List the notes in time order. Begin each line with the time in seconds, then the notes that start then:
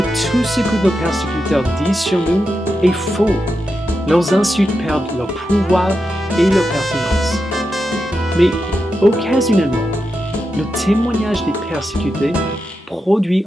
0.04 A1 E3 G3 B3 E4 A4 B4, high conga, short guiro, maracas
0.23 C5, muted nylon-string guitar stroke, high bongo, high conga, low conga, long guiro, maracas
0.44 B4 E5, high bongo, high conga, low conga, maracas
0.64 D2 E3 G3 C4 E4, high bongo, low bongo, high conga, short guiro, maracas
0.85 F#4 A4, high bongo, high conga, short guiro, maracas
1.04 D3 A3 C4 D4 F#4 A4, high bongo, high conga, long guiro, maracas
1.25 F#4, high bongo, high conga, maracas
1.45 D3 A3 C4 F#4, high bongo, high conga, short guiro, maracas
1.65 E2 A3 C4 E4 F#4, high conga, short guiro, maracas
1.85 muted nylon-string guitar stroke, high bongo, high conga, long guiro, maracas
2.06 G4 A4, high bongo, high conga, maracas
2.26 E2 E3 G3 B3 E4, high bongo, low bongo, high conga, short guiro, maracas
2.46 G4 E5, high bongo, high conga, short guiro, maracas
2.66 B2 E3 G3 B3 E4 G4, high bongo, high conga, long guiro, maracas
2.87 F#4 B4, high bongo, high conga, maracas
3.07 E3 G3 B3 E4 E5, high bongo, high conga, short guiro, maracas
3.27 A1 E3 G3 B3 E4 A4, high conga, short guiro, maracas
3.47 muted nylon-string guitar stroke, high bongo, high conga, low conga, long guiro, maracas
3.68 E5, high bongo, high conga, low conga, maracas
3.87 D2 E3 G3 C4 E4, high bongo, low bongo, high conga, short guiro, maracas
4.08 F#4, high bongo, high conga, short guiro, maracas
4.28 D3 A3 C4 D4 F#4, high bongo, long guiro, maracas
4.48 high bongo, high conga, maracas
4.68 D3 A3 C4 F#4, high bongo, high conga, short guiro, maracas
4.88 E2 A3 C4 E4 F#4, high conga, short guiro, maracas
5.09 muted nylon-string guitar stroke, high bongo, high conga, long guiro, maracas
5.29 D2 G4, high bongo, high conga, maracas
5.49 E2 E3 G3 B3 E4, high bongo, high conga, short guiro, maracas
5.69 G4 E5, low bongo, high conga, short guiro, maracas
5.90 B2 E3 G3 B3 E4, high bongo, long guiro, maracas
6.10 B4, high bongo, high conga, maracas
6.30 E3 G3 B3 E4 B4 E5, high bongo, high conga, short guiro, maracas
6.50 A1 E3 G3 B3 E4 A4 B4, high conga, short guiro, maracas
6.71 C5, muted nylon-string guitar stroke, high bongo, high conga, low conga, long guiro, maracas
6.91 B4 E5, high bongo, high conga, low conga, maracas
7.11 D2 E3 G3 C4 E4, high bongo, low bongo, high conga, short guiro, maracas
7.31 F#4 C5, high bongo, high conga, short guiro, maracas
7.51 D3 A3 C4 D4 F#4 C5, high bongo, high conga, long guiro, maracas
7.72 C5, high bongo, high conga, maracas
7.91 D3 A3 C4 F#4, high bongo, high conga, short guiro, maracas
8.12 E2 A3 C4 E4 F#4 B4, high conga, short guiro, maracas
8.32 muted nylon-string guitar stroke, high bongo, high conga, long guiro, maracas
8.52 D2 E4 G4, high bongo, high conga, maracas
8.62 F#4
8.72 E2 E3 G3 B3 E4 G4, high bongo, low bongo, high conga, short guiro, maracas
8.92 E5, high bongo, high conga, short guiro, maracas
9.03 A4
9.12 B2 E3 G3 B3 E4 B4, high bongo, high conga, long guiro, maracas
9.33 G4 B4, high bongo, high conga, maracas
9.53 E3 G3 B3 E4 E5, high bongo, high conga, short guiro, maracas
9.72 A1 E3 G3 B3 E4 A4, high conga, short guiro, maracas
9.93 muted nylon-string guitar stroke, high bongo, high conga, low conga, long guiro, maracas
10.13 E5, high bongo, high conga, low conga, maracas
10.33 D2 E3 G3 C4 E4, high bongo, low bongo, high conga, short guiro, maracas
10.53 F#4, high bongo, high conga, short guiro, maracas
10.73 D3 A3 C4 D4 F#4, high bongo, high conga, long guiro, maracas
10.94 high bongo, high conga, maracas
11.14 D3 A3 C4 F#4, high bongo, high conga, short guiro, maracas
11.34 E2 A3 C4 E4 F#4, high conga, short guiro, maracas
11.54 muted nylon-string guitar stroke, high bongo, high conga, long guiro, maracas
11.74 G4, high bongo, high conga, maracas
11.94 E2 E3 G3 B3 E4, low bongo, high conga, short guiro, maracas
12.15 E5, low bongo, low conga, short guiro, maracas
12.34 E2 B2 E3 G3 B3 E4 G4 B4 E5, low bongo, low conga, long guiro, maracas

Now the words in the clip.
tout ce que nos persécuteurs disent sur nous est faux. Leurs insultes perdent leur pouvoir et leur pertinence. Mais occasionnellement, le témoignage des persécutés produit